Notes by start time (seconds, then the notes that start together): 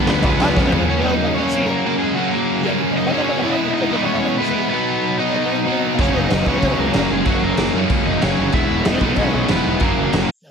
Already playing: B4
0.07 D2 G2 D3 G3 B3 D4, snare
0.13 B3 B4
0.23 C#2 C#3 F3 G#3 C#4, kick, crash
0.40 C#2 C#3 F3 G#3 C#4, snare
0.56 F2 C#3 F3 G#3 C#4, kick, snare
0.72 C#3 F3 G#3 C#4, floor tom
0.89 F#2 C#3 F#3 A#3 C#4 C#5
1.01 D#4 D#5
1.34 A#3 C#4 C#5
1.39 F#2 C#3 F#3
1.66 A#4
1.71 A#3
1.85 F#2 C#3 F#3 A#3 C#4
1.99 G#3 G#4
2.15 F#2 C#3 F#3 A#3 F#4
2.20 C#4
2.28 A#3 A#4
2.64 F#2 C#3 F#3 A#3 C#4
2.97 D#4 D#5
3.11 F#2 C#3 F#3 A#3 C#4 C#5
3.43 E3 G#3 B3 E4 E5
3.73 D#4 D#5
3.91 E3 G#3 B3 E4
4.05 C#4 C#5
4.38 E3 G#3 B3 B4
4.42 B3 E4
4.69 B2 F#3 B3 B4
4.73 B3 D#4
5.18 B2 F#3 B3 D#4 D#5
5.66 B2 F#3 B3 D#4
5.98 F#1 F#2 C#3 F#3 A#3 C#4 C#5, kick, crash
6.12 F#1 D#4 D#5
6.30 F#1, snare, crash
6.46 C#2 F#2 C#3 F#3 A#3 C#4 C#5, kick
6.63 C#2, kick, crash
6.79 C#2 A#3 A#4
6.94 F#1 F#2 C#3 F#3 A#3 C#4, snare, crash
7.11 F#1 G#3 G#4
7.25 F#1 F#2 C#3 F#3 A#3 C#4 F#4, kick, crash
7.42 F#1 A#3 A#4
7.57 F#1, snare, crash
7.73 F#2 C#3 F#3 A#3 C#4
7.78 F#2
7.90 C#2, kick, crash
8.06 F#1 D#4 D#5
8.21 F#1 F#2 C#3 F#3 A#3 C#4 C#5, snare, crash
8.39 F#1
8.52 E1 E3 G#3 B3 E4 E5, kick, crash
8.56 E4
8.70 E1
8.85 E1 D#4 D#5, snare, crash
9.01 B1 E3 G#3 B3 E4, kick
9.16 B1 C#4 C#5, kick, crash
9.34 B1
9.48 E1 E3 G#3 B3 E4 B4, snare, crash
9.66 E1
9.80 F#1 F#2 C#3 F#3 A#3 C#4 A#4, kick, crash
9.84 A#3
9.98 F#1
10.13 F#1, snare, crash
10.28 C#4